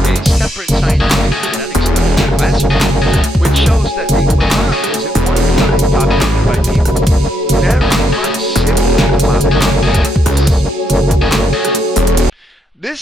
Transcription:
Already playing: detuned saw bass F#1, supersaw synth C#3 F#3 G#3 A3 C#4
0.05 cross-stick, open hi-hat
0.16 closed hi-hat
0.26 wobble bass F#1, ambient pad F#4, kick, closed hi-hat, crash
0.59 ambient pad A4
0.68 wobble bass F#1, closed hi-hat, crash
0.82 ambient pad C#5
0.90 ambient pad G#5, kick, closed hi-hat
1.01 distorted electric guitar A3 C#4 F#4 G#4
1.11 wobble bass F#1, snare, clap, closed hi-hat, crash
1.32 distorted electric guitar A3 C#4 F#4 G#4
1.43 cross-stick, closed hi-hat
1.54 closed hi-hat, crash
1.75 detuned saw bass E1, open hi-hat
1.86 closed hi-hat
1.96 closed hi-hat, crash
2.17 wobble bass F#1, snare
2.28 cross-stick
2.39 closed hi-hat, crash
2.60 wobble bass F#1, closed hi-hat
2.71 distorted electric guitar A3 C#4 F#4 G#4
2.81 snare, clap, closed hi-hat, crash
3.02 distorted electric guitar A3 C#4 F#4 G#4
3.13 kick, cross-stick, closed hi-hat
3.24 closed hi-hat, crash
3.35 kick
3.45 detuned saw bass C#2, cross-stick, open hi-hat
3.56 closed hi-hat
3.66 wobble bass F#1, kick, closed hi-hat, crash
4.09 wobble bass F#1, closed hi-hat, crash
4.30 ambient pad B5, kick, closed hi-hat
4.41 distorted electric guitar A3 C#4 F#4 G#4
4.51 wobble bass F#1, snare, clap, closed hi-hat, crash
4.72 distorted electric guitar A3 C#4 F#4 G#4
4.84 cross-stick, closed hi-hat
4.94 closed hi-hat, crash
5.15 detuned saw bass E1, open hi-hat
5.26 closed hi-hat
5.36 closed hi-hat, crash
5.58 wobble bass F#1, snare
5.69 cross-stick
5.79 closed hi-hat, crash
6.00 wobble bass F#1, closed hi-hat
6.11 distorted electric guitar A3 C#4 F#4 G#4
6.22 detuned saw bass A1, snare, clap, closed hi-hat, crash
6.43 wobble bass E1
6.54 kick, cross-stick, closed hi-hat
6.64 closed hi-hat, crash
6.75 kick
6.85 wobble bass F#1, cross-stick, open hi-hat
6.96 closed hi-hat
7.07 wobble bass F#1, kick, closed hi-hat, crash
7.49 wobble bass F#1, closed hi-hat, crash
7.71 ambient pad G#5, kick, closed hi-hat
7.81 distorted electric guitar A3 C#4 F#4 G#4
7.92 wobble bass F#1, snare, clap, closed hi-hat, crash
8.13 distorted electric guitar A3 C#4 F#4 G#4
8.24 cross-stick, closed hi-hat
8.34 closed hi-hat, crash
8.56 detuned saw bass E1, open hi-hat
8.67 closed hi-hat
8.77 closed hi-hat, crash
8.98 wobble bass F#1, snare
9.09 cross-stick
9.20 closed hi-hat, crash
9.41 wobble bass F#1, closed hi-hat
9.52 distorted electric guitar A3 C#4 F#4 G#4
9.62 snare, clap, closed hi-hat, crash
9.83 distorted electric guitar A3 C#4 F#4 G#4
9.94 kick, cross-stick, closed hi-hat
10.05 closed hi-hat, crash
10.16 kick
10.26 detuned saw bass C#2, cross-stick, open hi-hat
10.37 closed hi-hat
10.47 wobble bass F#1, kick, closed hi-hat, crash
10.90 wobble bass F#1, closed hi-hat, crash
11.11 ambient pad C#6, kick, closed hi-hat
11.22 distorted electric guitar A3 C#4 F#4 G#4
11.32 wobble bass F#1, snare, clap, closed hi-hat, crash
11.53 distorted electric guitar A3 C#4 F#4 G#4
11.65 cross-stick, closed hi-hat
11.75 closed hi-hat, crash
11.96 detuned saw bass E1, open hi-hat
12.07 closed hi-hat
12.17 closed hi-hat, crash

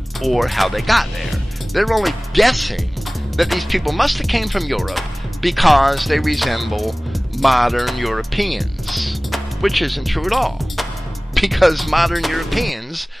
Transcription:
Already playing: 808-style bass D#1
0.06 closed hi-hat
0.10 closed hi-hat
0.15 clap, mid tom, tambourine
0.24 808-style bass D#1, closed hi-hat
0.33 mid tom
0.42 kick, closed hi-hat
0.48 closed hi-hat, tambourine
0.54 closed hi-hat
0.60 clap, closed hi-hat, mid tom, reverse cymbal
0.79 closed hi-hat, mid tom
0.88 kick
0.97 808-style bass D#1, closed hi-hat
1.06 mid tom
1.15 closed hi-hat
1.24 mid tom
1.33 808-style bass D#1, kick, closed hi-hat
1.42 mid tom
1.51 closed hi-hat
1.56 closed hi-hat
1.61 mid tom, tambourine
1.69 closed hi-hat
1.88 kick, closed hi-hat, mid tom
1.97 tambourine
2.06 808-style bass D#1, clap, closed hi-hat, mid tom
2.24 closed hi-hat
2.33 mid tom
2.42 closed hi-hat
2.52 mid tom
2.61 closed hi-hat
2.79 kick, closed hi-hat, mid tom
2.97 closed hi-hat, mid tom
3.01 closed hi-hat
3.06 clap, tambourine
3.15 808-style bass C#2, closed hi-hat
3.24 mid tom
3.33 kick, closed hi-hat
3.42 mid tom, tambourine
3.51 clap, closed hi-hat
3.69 808-style bass F#1, closed hi-hat, mid tom
3.79 kick
3.88 closed hi-hat, mid tom
4.06 closed hi-hat
4.15 mid tom
4.24 808-style bass D#1, kick, closed hi-hat
4.33 mid tom
4.42 closed hi-hat
4.47 closed hi-hat
4.52 tambourine
4.61 closed hi-hat, mid tom
4.79 kick, closed hi-hat, mid tom
4.88 tambourine
4.97 808-style bass D#1, clap, closed hi-hat
5.06 mid tom
5.15 closed hi-hat
5.24 mid tom
5.33 closed hi-hat
5.51 closed hi-hat, mid tom
5.70 kick, closed hi-hat, mid tom
5.88 closed hi-hat
5.92 closed hi-hat
5.97 clap, mid tom, tambourine
6.06 808-style bass D#2, closed hi-hat
6.15 mid tom
6.24 kick, closed hi-hat
6.33 tambourine
6.42 clap, closed hi-hat, mid tom
6.60 closed hi-hat, mid tom
6.70 kick
6.79 closed hi-hat
6.83 closed hi-hat
6.88 closed hi-hat, mid tom
6.92 closed hi-hat
6.97 closed hi-hat
7.06 mid tom
7.15 808-style bass D#1, kick, closed hi-hat
7.24 mid tom
7.33 closed hi-hat
7.38 closed hi-hat
7.43 mid tom, tambourine
7.51 closed hi-hat
7.69 kick, closed hi-hat, mid tom
7.79 tambourine
7.88 808-style bass D#1, clap, closed hi-hat, mid tom
8.06 closed hi-hat
8.24 closed hi-hat
8.33 mid tom
8.42 closed hi-hat
8.60 kick, closed hi-hat, mid tom
8.79 closed hi-hat, mid tom
8.83 closed hi-hat
8.88 clap, tambourine
8.97 808-style bass C#2, closed hi-hat
9.06 mid tom
9.15 kick, closed hi-hat
9.24 mid tom, tambourine
9.33 clap, closed hi-hat
9.51 808-style bass F#1, closed hi-hat, mid tom
9.61 kick
9.69 closed hi-hat, mid tom
9.88 closed hi-hat
9.97 mid tom
10.06 808-style bass D#1, kick, closed hi-hat
10.15 mid tom
10.24 closed hi-hat
10.29 closed hi-hat
10.33 tambourine
10.42 closed hi-hat, mid tom
10.56 808-style bass D1
10.60 kick, closed hi-hat, mid tom
10.70 tambourine
10.79 808-style bass D#1, clap, closed hi-hat
10.88 mid tom
10.97 closed hi-hat
11.06 mid tom
11.15 closed hi-hat
11.33 closed hi-hat, mid tom
11.51 kick, closed hi-hat, mid tom
11.57 mid tom
11.64 mid tom
11.70 closed hi-hat
11.79 clap, mid tom, tambourine
11.88 808-style bass D#1, closed hi-hat
11.97 mid tom
11.99 mid tom
12.02 mid tom
12.04 kick, closed hi-hat, mid tom
12.06 mid tom
12.08 mid tom
12.11 mid tom
12.13 mid tom, tambourine
12.24 snare, clap, closed hi-hat, mid tom
12.33 snare
12.36 snare
12.38 snare
12.40 snare
12.42 snare, closed hi-hat, mid tom
12.45 snare, mid tom
12.47 snare, mid tom
12.49 kick, snare
12.52 snare, mid tom
12.55 mid tom
12.58 808-style bass D#1, closed hi-hat, mid tom
12.61 mid tom

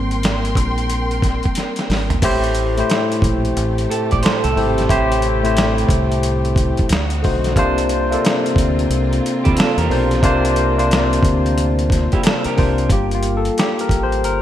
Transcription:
Already playing: fingered electric bass G#1, tine electric piano G3 A#3 C4, string section A#4 G5 C6
0.11 closed hi-hat
0.23 snare, closed hi-hat
0.45 closed hi-hat
0.55 fingered electric bass A#1, kick, closed hi-hat
0.78 closed hi-hat
0.90 closed hi-hat
1.11 closed hi-hat
1.22 kick, snare, closed hi-hat
1.43 kick, closed hi-hat
1.55 snare, closed hi-hat
1.76 snare, closed hi-hat
1.90 fingered electric bass G#1, snare, open hi-hat
2.10 closed hi-hat, floor tom
2.22 fingered electric bass A1, tine electric piano A2 A3 E4 G4 C5, string section C3 A3 G4, kick, closed hi-hat, crash
2.44 closed hi-hat
2.55 closed hi-hat
2.77 tine electric piano A2 A3 E4 G4 C5, closed hi-hat
2.90 snare, closed hi-hat
3.12 closed hi-hat
3.22 fingered electric bass A#1, kick, closed hi-hat
3.45 closed hi-hat
3.57 fingered electric bass A1, closed hi-hat
3.78 closed hi-hat
3.90 clean electric guitar A4, closed hi-hat
4.11 fingered electric bass A#1, clean electric guitar D5, kick, closed hi-hat
4.23 clean electric guitar A4 C5, snare, closed hi-hat
4.44 fingered electric bass C2, clean electric guitar A4, closed hi-hat
4.55 fingered electric bass G#1, tine electric piano C3 A3 E4 G4 C5, open hi-hat
4.78 snare, closed hi-hat
4.88 fingered electric bass A1, tine electric piano A2 A3 E4 G4 C5, kick, closed hi-hat
5.12 closed hi-hat
5.22 closed hi-hat
5.43 tine electric piano A2 A3 E4 G4 C5, closed hi-hat
5.57 snare, closed hi-hat
5.78 closed hi-hat
5.89 fingered electric bass C2, kick, closed hi-hat
6.12 closed hi-hat
6.23 closed hi-hat
6.45 closed hi-hat
6.56 kick, closed hi-hat
6.77 kick, closed hi-hat
6.89 fingered electric bass D2, string section C4 D#4 F#4, snare, closed hi-hat
7.10 closed hi-hat
7.22 fingered electric bass B1, tine electric piano D3 A3 D#4 F#4 C5, kick, open hi-hat
7.44 snare, closed hi-hat
7.56 fingered electric bass C2, tine electric piano C3 A#3 D4 F4 C5, string section A#3 C4 F4, kick, closed hi-hat
7.78 closed hi-hat
7.89 closed hi-hat
8.10 tine electric piano C3 A#3 D4 F4 A4, closed hi-hat
8.25 snare, closed hi-hat
8.46 closed hi-hat
8.56 fingered electric bass D2, kick, closed hi-hat
8.79 closed hi-hat
8.90 fingered electric bass C2, closed hi-hat
9.13 closed hi-hat
9.26 closed hi-hat
9.44 fingered electric bass D2, clean electric guitar E4 G4, kick, closed hi-hat
9.57 clean electric guitar F4 A4, snare, closed hi-hat
9.78 fingered electric bass E2, clean electric guitar G4 A#4, closed hi-hat
9.89 fingered electric bass B1, tine electric piano A#3 C4 D4 F4 C5, open hi-hat
10.11 snare, closed hi-hat
10.22 fingered electric bass C2, tine electric piano C3 A#3 D4 F4 C5, kick, closed hi-hat
10.45 closed hi-hat
10.56 closed hi-hat
10.77 tine electric piano C3 A#3 D4 F4 C5, closed hi-hat
10.91 snare, closed hi-hat
11.13 closed hi-hat
11.23 fingered electric bass D2, kick, closed hi-hat
11.46 closed hi-hat
11.58 closed hi-hat
11.79 closed hi-hat
11.90 kick, snare, closed hi-hat
12.12 clean electric guitar E4 G4, kick, closed hi-hat
12.23 clean electric guitar F4 A4, snare, closed hi-hat
12.44 clean electric guitar G4 A#4, muted fingered electric bass stroke, closed hi-hat
12.56 fingered electric bass C2, tine electric piano C3 A#3 D4 F4 C5, kick, open hi-hat
12.78 closed hi-hat
12.90 fingered electric bass G1, tine electric piano G3 A#3 F4 G4, kick, closed hi-hat
13.11 tine electric piano F4, closed hi-hat
13.23 closed hi-hat
13.37 tine electric piano A4
13.45 closed hi-hat
13.58 tine electric piano G4, snare, closed hi-hat
13.79 tine electric piano A#4, closed hi-hat
13.89 fingered electric bass A1, kick, closed hi-hat
14.03 tine electric piano C5
14.12 closed hi-hat
14.24 fingered electric bass G1, tine electric piano A#4, closed hi-hat

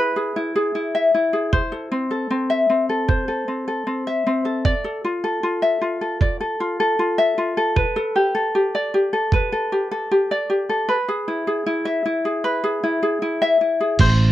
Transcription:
Already playing: ukulele E4 G#4 B4 E5
0.16 ukulele G#4
0.36 ukulele E4
0.56 ukulele G#4
0.75 ukulele E4
0.95 ukulele E5
1.15 ukulele E4
1.33 ukulele G#4
1.53 ukulele C5, kick
1.72 ukulele A4
1.92 ukulele C4
2.11 ukulele A4
2.31 ukulele C4
2.50 ukulele E5
2.70 ukulele C4
2.89 ukulele A4
3.08 ukulele C5, kick
3.28 ukulele A4
3.48 ukulele C4
3.68 ukulele A4
3.87 ukulele C4
4.07 ukulele E5
4.27 ukulele C4
4.45 ukulele A4
4.65 ukulele D5, kick
4.84 ukulele A4
5.05 ukulele F4
5.24 ukulele A4
5.43 ukulele F4
5.62 ukulele E5
5.81 ukulele F4
6.01 ukulele A4
6.21 ukulele D5, kick
6.41 ukulele A4
6.60 ukulele F4
6.80 ukulele A4
6.99 ukulele F4
7.18 ukulele E5
7.38 ukulele F4
7.57 ukulele A4
7.76 ukulele B4, kick
7.96 ukulele A4
8.16 ukulele G4
8.35 ukulele A4
8.55 ukulele G4
8.75 ukulele D5
8.94 ukulele G4
9.13 ukulele A4
9.32 ukulele B4, kick
9.52 ukulele A4
9.72 ukulele G4
9.91 ukulele A4
10.11 ukulele G4
10.31 ukulele D5
10.50 ukulele G4
10.69 ukulele A4
10.89 ukulele B4
11.09 ukulele G#4
11.28 ukulele E4
11.47 ukulele G#4
11.66 ukulele E4
11.85 ukulele E5
12.06 ukulele E4
12.25 ukulele G#4
12.44 ukulele B4
12.64 ukulele G#4
12.84 ukulele E4
13.03 ukulele G#4
13.22 ukulele E4
13.42 ukulele E5
13.61 ukulele E4
13.81 ukulele G#4
13.99 fingered electric bass A1, ukulele C5, kick, crash

